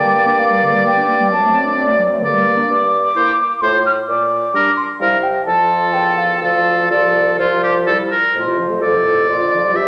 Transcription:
Already playing: G2 A#3 D5 G5
0.04 G3
0.15 A#3
0.26 D4
0.38 A#3 F5
0.50 G3
0.62 D3
0.74 G3
0.85 A#3 G5
0.97 D4
1.08 A#3
1.20 G3
1.31 F#2 F#3 C4 A5
1.42 A3
1.54 C4
1.64 D4
1.76 C4 D5
1.87 A3
1.99 F#3
2.10 A3
2.22 G2 D3 A#3 D5
2.34 G3
2.47 A#3
2.57 D4
2.69 G2 D6
3.15 A#3 E4 C5
3.61 A2 A3 F4 C5 C6
3.86 F6
4.08 A#2 D6
4.54 G3 D4 A#4
4.77 C6
5.00 C3 G3 E4 A#4 F5
5.23 G5
5.46 F2 F3 F4 A4 A5
5.93 E2 G5
6.18 F5
6.41 D2 F3 F4 A4 F5
6.90 C2 F3 F4 A4 D5
7.39 F3 F4 C5
7.63 G4
7.87 C2 G3 E4 A4
8.11 A#4
8.35 F2 A2 F4 C5
8.46 C3
8.59 F3
8.70 A3
8.81 F3 A4 D5
8.94 C3
9.06 A2
9.18 C3
9.28 A#2 F4 D5
9.42 D3
9.54 F3
9.65 G3
9.74 E2 G2 G4 C5 E5

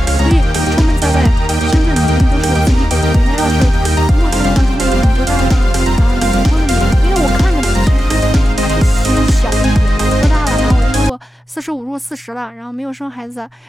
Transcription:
Already playing: F3 G#3 C4
0.07 C#2 G#3 C#4 F4 C#5 F5, cross-stick, open hi-hat, ride
0.19 C#2 G#3 C#4 F4 C#5 A#5, closed hi-hat
0.31 D#2 D#3 G3 A#3 D#4 G4 D#5 G5, kick, closed hi-hat
0.43 closed hi-hat
0.54 D#2 A#3 D#4 G4 D#5 G5, cross-stick, open hi-hat, ride
0.66 D#2 A#3 D#4 G4 D#5 G5, closed hi-hat
0.78 D#2 A#3 G4 A#5, kick, snare, closed hi-hat
0.90 closed hi-hat
1.02 D#2 A#3 D#4 G4 D#5 G5, open hi-hat, ride
1.14 D#2 A#3 D#4 G4 D#5 G5, closed hi-hat
1.25 D#2 A#3 D#4 G4 D#5 A#5, kick, closed hi-hat
1.37 closed hi-hat
1.49 D#2 A#3 D#4 G4 D#5 G5, open hi-hat, ride
1.61 D#2 A#3 D#4 G4 D#5 G5, closed hi-hat
1.72 D#2 A#3 D#4 G4 D#5 G5, kick, snare, closed hi-hat
1.84 closed hi-hat
1.96 D#2 A#3 D#4 G4 D#5 G5, cross-stick, open hi-hat, ride
2.08 D#2 A#3 D#4 G4 D#5 G5, closed hi-hat
2.20 D#2 A#3 D#4 G4 D#5 G5, kick, closed hi-hat
2.32 closed hi-hat
2.43 D#2 A#3 D#4 G4 D#5 G5, cross-stick, open hi-hat, ride
2.55 D#2 A#3 D#4 G4 D#5 G5, closed hi-hat
2.67 D#2 G4 A#5, kick, snare, closed hi-hat
2.79 snare, closed hi-hat
2.91 D#2 A#3 D#4 G4 D#5 G5, open hi-hat, ride
3.02 D#2 A#3 D#4 G4 D#5 G5, closed hi-hat
3.14 D#2 A#5, kick, closed hi-hat
3.26 closed hi-hat
3.38 D#2 A#3 D#4 G4 D#5 G5, open hi-hat, ride
3.50 closed hi-hat
3.61 kick, snare, closed hi-hat
3.73 D#2 A#3 D#4 G4 D#5 G5, closed hi-hat
3.85 cross-stick, open hi-hat, ride
3.97 D#2 A#3 D#4 G4 D#5 A#5, closed hi-hat
4.09 F1 F3 G3 C4 F4 C5 F5, kick, closed hi-hat
4.21 closed hi-hat
4.32 F1 G3 C4 F4 C5 F5, cross-stick, open hi-hat, ride
4.44 F1 G3 C4 F4 C5 F5, closed hi-hat
4.56 F1 G3 C4 F4 C5 G5, kick, snare, closed hi-hat
4.68 closed hi-hat
4.80 F1 G3 C4 F4 C5 F5, open hi-hat, ride
4.92 F1 G3 C4 F4 C5 F5, closed hi-hat
5.03 F1 G3 C4 F4 C5 G5, kick, closed hi-hat
5.15 closed hi-hat
5.27 F1 G3 C4 F4 C5 F5, open hi-hat, ride
5.39 F1 G3 C4 F4 C5 F5, closed hi-hat
5.50 F1 G3 C4 F4 C5 F5, kick, snare, closed hi-hat
5.62 closed hi-hat
5.74 F1 G3 C4 F4 C5 F5, cross-stick, open hi-hat, ride
5.86 F1 G3 C4 F4 C5 A#5, closed hi-hat
5.98 F1 G3 A#3 C4 F4 C5 F5, kick, closed hi-hat
6.10 closed hi-hat
6.21 F1 G3 C4 F4 C5 F5, cross-stick, open hi-hat, ride
6.33 F1 G3 C4 F4 C5 F5, closed hi-hat
6.45 F1 C4 F4 C5 G5, kick, snare, closed hi-hat
6.57 snare, closed hi-hat
6.69 F1 G3 C4 F4 C5 F5, open hi-hat, ride
6.81 F1 G3 C4 F4 C5 F5, closed hi-hat
6.92 F1 G3 C4 F4 C5 G5, kick, closed hi-hat
7.04 closed hi-hat
7.16 F1 G3 C4 F4 C5 F5, open hi-hat, ride
7.28 F1 G3 C4 F4 C5 F5, closed hi-hat
7.39 F1 G3 F4 C5 F5, kick, snare, closed hi-hat
7.51 closed hi-hat
7.63 F1 G3 C4 F4 C5 F5, cross-stick, open hi-hat, ride
7.75 F1 G3 C4 F4 C5 A#5, closed hi-hat
7.87 G#1 D#3 G#3 C4 D#4 C5 D#5, kick, closed hi-hat
7.99 closed hi-hat
8.10 G#1 G#3 C4 D#4 C5 D#5, cross-stick, open hi-hat, ride
8.22 G#1 G#3 C4 D#4 C5 D#5, closed hi-hat
8.34 G#1 G#3 C4 D#4 C5 F5, kick, snare, closed hi-hat
8.46 closed hi-hat
8.58 G#1 G#3 C4 D#4 C5 D#5, open hi-hat, ride
8.69 G#1 G#3 C4 D#4 C5 D#5, closed hi-hat
8.81 G#1 G#3 C4 D#4 C5 F5, kick, closed hi-hat
8.93 closed hi-hat
9.05 G#1 G#3 C4 D#4 C5 D#5, open hi-hat, ride
9.17 G#1 G#3 C4 D#4 C5 D#5, closed hi-hat
9.28 G#1 G#3 C4 D#4 C5 D#5, kick, snare, closed hi-hat
9.40 closed hi-hat
9.52 G#1 G#3 C4 D#4 C5 D#5, cross-stick, open hi-hat, ride
9.64 G#1 G#3 C4 D#4 C5 G#5, closed hi-hat
9.76 G#1 G#3 C4 D#4 C5 D#5, kick, closed hi-hat
9.88 closed hi-hat
9.99 G#1 G#3 C4 D#4 C5 D#5, cross-stick, open hi-hat, ride
10.11 G#1 G#3 C4 D#4 C5 D#5, closed hi-hat
10.23 G#1 G#3 C4 D#4 C5 F5, kick, snare, closed hi-hat
10.35 snare, closed hi-hat
10.47 G#1 G#3 C4 D#4 C5 D#5, open hi-hat, ride
10.58 G#1 G#3 C4 D#4 C5 D#5, closed hi-hat
10.70 G#1 G#3 C4 D#4 C5 F5, kick, closed hi-hat
10.82 closed hi-hat
10.94 G#1 G#3 C4 D#4 C5 G#5, open hi-hat, ride
11.06 closed hi-hat

